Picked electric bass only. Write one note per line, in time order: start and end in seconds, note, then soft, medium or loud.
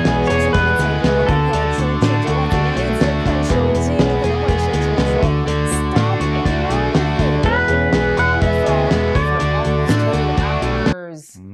0.06 0.23 B1 medium
0.30 0.48 E1 medium
0.55 0.73 E1 medium
0.79 0.97 D2 medium
1.04 1.22 C#2 medium
1.29 1.47 D2 medium
1.54 1.72 D2 medium
1.78 1.96 D2 medium
2.02 2.20 A2 medium
2.28 2.46 D2 medium
2.52 2.70 D2 medium
2.76 2.94 B1 medium
3.01 3.19 D2 medium
3.25 3.43 D2 medium
3.51 3.68 E1 medium
3.74 3.92 E1 medium
3.99 4.17 B1 medium
4.24 4.42 E1 medium
4.49 4.67 E1 medium
4.74 4.91 D2 medium
4.98 5.16 C#2 medium
5.23 5.40 D2 medium
5.46 5.64 D2 medium
5.72 5.89 D2 medium
5.96 6.14 A2 medium
6.20 6.38 D2 medium
6.45 6.63 D2 medium
6.70 6.88 B1 medium
6.95 7.13 D2 medium
7.19 7.37 D2 medium
7.44 7.61 E1 medium
7.69 7.86 E1 medium
7.93 8.11 B1 medium
8.18 8.35 E1 medium
8.42 8.60 E1 medium
8.68 8.85 D2 medium
8.92 9.09 E1 medium
9.15 9.33 D2 medium
9.42 9.59 D2 medium
9.66 9.83 D2 medium
9.89 10.07 A2 medium
10.13 10.31 D2 medium
10.38 10.56 D2 medium
10.61 10.80 B1 medium
10.86 10.93 D2 medium